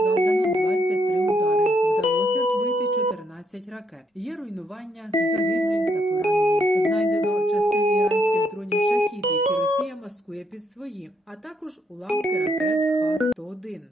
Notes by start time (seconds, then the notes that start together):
Already playing: A4
0.17 F#4
0.44 F4
0.55 F#4
1.28 G#4
1.66 A4
2.04 B4
5.14 E4
5.38 E4
5.87 F#4
6.24 G#4
6.61 F#4
6.85 E4
7.24 G#4
7.72 G#4
8.11 A4
8.72 G#4
9.24 B4
9.46 C#5
12.10 G#4
12.24 F#4
12.47 E4
12.60 D#4
13.21 B3